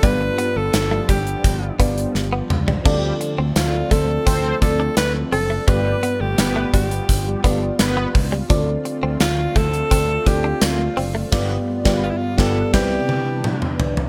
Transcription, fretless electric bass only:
\new Staff \with { instrumentName = "Fretless electric bass" } { \clef bass \time 4/4 \key g \mixolydian \tempo 4 = 85 g,,8 r16 g,,16 g,,8 g,,8 g,,8 g,,8 g,,8 cis,8 | d,8 r16 d,16 d,8 d,8 d,8 d,8 d,8 fis,,8 | g,,8 r16 g,,16 g,,8 g,,8 g,,8 g,,8 g,,8 cis,8 | d,8 r16 d,16 d,8 d,8 d,8 d,8 d,8 fis,,8 |
g,,8 r16 g,,8 r16 g,,8 c,8 r4. | }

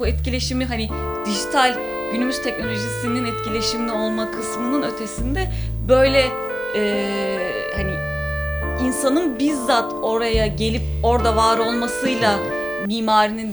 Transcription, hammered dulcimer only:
\new Staff \with { instrumentName = "Hammered dulcimer" } { \time 3/4 \key d \minor \tempo 4 = 70 r4 <a d' f'>8 r8 <a d' f'>8 r8 | r4 <a d' a'>8 r8 <a d' f'>8 r8 | r4 <a c' e'>8 r8 <a c' e'>8 r8 | r4 <a d' f'>8 r8 <a d' f'>8 r8 |
r4 <a d' f'>8 r8 <a d' f'>8 r8 | }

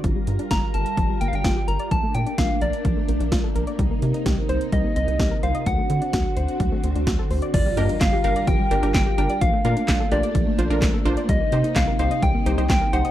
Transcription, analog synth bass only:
\new Staff \with { instrumentName = "Analog synth bass" } { \clef bass \time 4/4 \key g \minor \tempo 4 = 128 g,,16 r16 g,16 r16 g,,16 r16 g,,16 r16 g,,16 r16 g,,16 g,,16 g,,16 r16 g,,16 r16 | bes,,16 r16 bes,16 r16 bes,,16 r16 bes,,16 r16 bes,,16 r16 bes,,16 bes,,16 bes,,16 r16 bes,,16 r16 | c,16 r16 c16 r16 c,16 r16 c,16 r16 c,16 r16 c,16 c,16 c,16 r16 c,16 r16 | d,16 r16 d16 r16 d,16 r16 d,16 r16 d,16 r16 d,16 d,16 d,16 r16 d,16 r16 |
g,,16 r16 g,16 r16 g,,16 r16 g,,16 r16 g,,16 r16 g,,16 g,,16 g,,16 r16 g,,16 r16 | bes,,16 r16 bes,16 r16 bes,,16 r16 bes,,16 r16 bes,,16 r16 bes,,16 bes,,16 bes,,16 r16 bes,,16 r16 | c,16 r16 c16 r16 c,16 r16 c,16 r16 c,16 r16 c,16 c,16 c,16 r16 c,16 r16 | }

